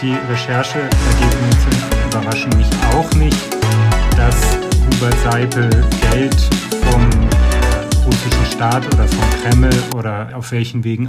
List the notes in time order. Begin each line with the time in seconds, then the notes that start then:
Already playing: F#3 F#4 A4 E5
0.10 F#3 F#4 A4 E5, swell
0.30 F#3 F#4 A4
0.34 E5
0.50 F#3 F#4 A4
0.54 E5
0.70 F#3 F#4 A4 E5
0.92 A1 G#3 A3 C#4 E4 G#4 B4 C#5 G#5, kick, closed hi-hat, crash, downlifter
1.02 C#5
1.12 G#4, closed hi-hat
1.22 A1 A3 E4 B4 C#5 E5 G#5
1.32 C#4 G#4 C#5, closed hi-hat
1.42 G#5
1.52 G#4, kick, open hi-hat
1.62 C#5
1.72 G#4, snare, closed hi-hat
1.82 E5
1.92 A1 A3 C#4 E4 G#4 B4 C#5 G#5, closed hi-hat
2.02 G#5
2.12 G#4, closed hi-hat
2.22 C#5
2.32 G#4, closed hi-hat
2.42 E5
2.52 E4 G#4 E5, kick, closed hi-hat
2.62 G#5
2.72 G#4, snare, closed hi-hat
2.82 A1 A3 E4 B4 C#5 G#5
2.92 E4 G#4 E5, closed hi-hat
3.02 E5
3.12 G#4, kick, open hi-hat
3.22 G#5
3.32 G#4, snare, closed hi-hat
3.42 C#5
3.52 F#4 G#4 F#5, closed hi-hat
3.62 A2 A3 E4 B4 C#5 E5 G#5
3.72 G#4, closed hi-hat
3.82 G#5
3.92 F#1 F#3 A3 E4 F#4 A4 E5 B5, closed hi-hat
4.02 C#5
4.12 F#1 F#3 F#4 A4 E5 F#5 G#5, kick, closed hi-hat
4.22 E5
4.32 F#4, closed hi-hat
4.42 F#1 F#3 F#4 A4 E5 F#5 G#5
4.52 F#4 F#5, closed hi-hat
4.62 C#5
4.72 F#4, kick, open hi-hat
4.82 E5
4.92 F#4, snare, closed hi-hat
5.02 F#5
5.12 F#1 F#3 F#4 G#4 A4 E5 G#5, closed hi-hat
5.22 C#5
5.32 F#4, closed hi-hat
5.42 E5
5.52 F#4, closed hi-hat
5.62 F#5
5.72 E4 F#4 E5, kick, closed hi-hat
5.82 C#5
5.92 F#4, snare, closed hi-hat
6.02 F#1 F#3 F#4 A4 E5 G#5
6.12 C#4 F#4 C#5, closed hi-hat
6.22 F#5
6.32 F#4, kick, open hi-hat
6.42 C#5
6.52 F#4, snare, closed hi-hat
6.62 E5
6.72 A3 A4 F#5, closed hi-hat
6.82 F#1 F#3 F#4 A4 E5 A5 C#6
6.92 F#5, closed hi-hat
7.02 F#4
7.12 C#5, kick, closed hi-hat
7.22 C#5
7.32 B1 A3 B3 D4 F#4 C#5 D5 A5, kick, closed hi-hat
7.42 F#5
7.52 F#4, closed hi-hat
7.62 B1 B3 F#4 B4 C#5 D5 A5
7.72 D4 F#4 D5, closed hi-hat
7.82 D5
7.92 F#4, kick, open hi-hat
8.02 F#5
8.12 F#4, snare, closed hi-hat
8.22 B4
8.32 B1 B3 E4 F#4 C#5 D5 E5 A5, closed hi-hat
8.42 D5
8.52 F#4, closed hi-hat
8.62 F#5
8.72 F#4, closed hi-hat
8.82 B4
8.92 F#4 F#5, kick, closed hi-hat
9.02 D5
9.12 F#4, snare, closed hi-hat
9.22 B1 B3 F#4 C#5 D5 F#5 A5
9.32 F#4 F#5, closed hi-hat
9.42 B4
9.52 F#4, kick, open hi-hat
9.62 D5
9.72 F#4, snare, closed hi-hat
9.82 F#5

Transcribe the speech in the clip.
Die Rechercheergebnisse überraschen mich auch nicht dass Hubert Seipel Geld vom äh, russischen Staat oder vom Kreml oder auf welchen Wegen